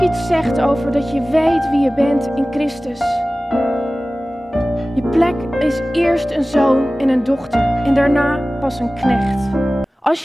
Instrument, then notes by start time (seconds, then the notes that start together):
grand piano
Already playing: A#1 F5
0.45 A#3 C4 D4 C5
1.47 G5
2.00 A#3 C4 D4 C5
3.01 F5
3.51 A#3 C4 D4 C5 E5
4.53 A#1 D5
5.04 A#3 C4 F4 G#4
5.53 C5
6.04 D5
6.54 A#3 C4 F4 G#4 D#5
7.53 A#1 F5
8.03 C4 D4 F4 C5
9.03 C2 G5
9.53 C4 D4 E4 C5